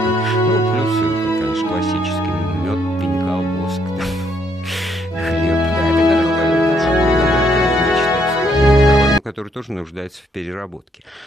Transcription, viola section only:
0.00 0.79 F#4 medium
0.79 1.66 E4 medium
1.66 2.55 D#4 medium
2.54 4.27 C#4 soft
5.15 8.47 E3 soft
5.15 8.47 G#4 soft
8.51 9.18 E3 medium
8.51 9.18 G#4 medium

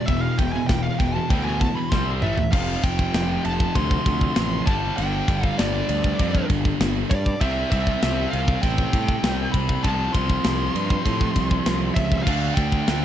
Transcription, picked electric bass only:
0.08 0.27 E1 loud
0.39 0.57 E1 medium
0.69 0.88 E1 medium
1.00 1.18 E1 medium
1.30 1.67 D2 loud
1.92 2.23 C2 medium
2.23 2.42 A1 medium
2.53 2.76 F1 loud
2.83 3.06 F1 medium
3.14 3.37 F1 medium
3.46 3.68 F1 medium
3.75 3.98 D2 medium
4.06 4.29 D2 medium
4.37 4.60 A1 medium
4.67 4.90 G1 medium
4.98 5.21 G1 loud
5.28 5.51 G1 medium
5.60 5.82 G1 medium
5.89 6.12 D2 medium
6.20 6.42 F2 loud
6.50 6.72 G1 medium
6.80 7.03 G1 loud
7.11 7.33 G2 medium
7.41 7.64 C2 loud
7.72 7.94 C2 medium
8.03 8.25 C2 medium
8.33 8.56 C2 medium
8.63 8.86 A1 loud
8.93 9.16 A2 medium
9.23 9.46 C2 medium
9.54 9.77 C2 medium
9.85 10.07 C2 loud
10.15 10.37 C2 medium
10.45 10.68 C2 medium
10.75 10.98 G2 medium
11.06 11.29 A2 medium
11.36 11.59 C2 loud
11.66 11.89 C2 medium
11.96 12.19 C#2 medium
12.27 12.50 D2 loud
12.57 12.80 D2 medium
12.88 13.05 D2 medium

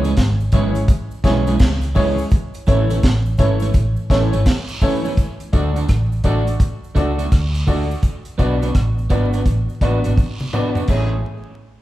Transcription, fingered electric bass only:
0.00 0.13 C#2 loud
0.18 0.49 G#1 loud
0.54 0.85 G#1 medium
1.25 1.56 B1 loud
1.61 2.22 C#2 medium
2.68 2.99 A1 loud
3.04 3.35 A1 loud
3.40 3.70 G#1 medium
3.75 3.95 A1 loud
4.11 4.30 A1 loud
4.34 4.45 G#1 loud
5.54 5.84 D2 medium
5.90 6.20 A1 loud
6.25 6.56 A1 medium
6.96 7.27 C#2 medium
7.33 7.94 D2 loud
8.40 8.70 B1 loud
8.75 9.06 A1 loud
9.11 9.41 G#1 medium
9.46 9.66 A1 medium
9.82 10.01 A1 medium
10.06 10.16 G#1 medium
10.89 11.22 A1 medium

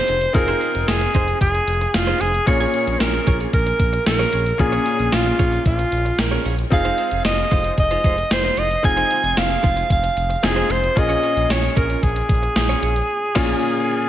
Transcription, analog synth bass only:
0.08 0.27 F1 loud
0.34 0.54 F1 loud
0.75 0.84 F1 loud
0.88 1.07 F1 loud
1.15 1.34 F1 loud
1.41 1.60 F1 loud
1.67 1.86 F1 loud
1.94 2.13 F1 loud
2.21 2.40 F1 medium
2.47 2.66 A#1 loud
2.87 2.97 A#1 loud
3.00 3.19 A#1 loud
3.27 3.46 A#1 medium
3.53 3.72 A#1 loud
3.80 3.99 A#1 medium
4.07 4.26 A#1 loud
4.33 4.52 A#1 medium
4.60 4.79 A#1 loud
4.99 5.09 A#1 medium
5.13 5.32 A#1 loud
5.39 5.58 A#1 medium
5.66 5.85 A#1 loud
5.92 6.11 A#1 medium
6.18 6.38 A#1 loud
6.45 6.64 A#1 medium
6.72 6.91 F1 loud
7.11 7.21 F1 medium
7.25 7.44 F1 loud
7.51 7.71 F1 loud
7.78 7.97 F1 loud
8.04 8.23 F1 loud
8.31 8.50 F1 medium
8.57 8.77 F1 loud
8.84 9.03 F1 loud
9.23 9.33 F1 loud
9.37 9.56 F1 loud
9.64 9.83 F1 loud
9.90 10.09 F1 loud
10.17 10.36 F1 loud
10.43 10.63 F1 loud
10.70 10.89 F1 medium
10.97 11.16 A#1 loud
11.36 11.46 A#1 loud
11.49 11.69 A#1 loud
11.77 11.96 A#1 loud
12.03 12.22 A#1 loud
12.29 12.48 A#1 medium
12.56 12.75 A#1 loud
12.82 13.01 A#1 medium
13.36 13.54 A#1 loud

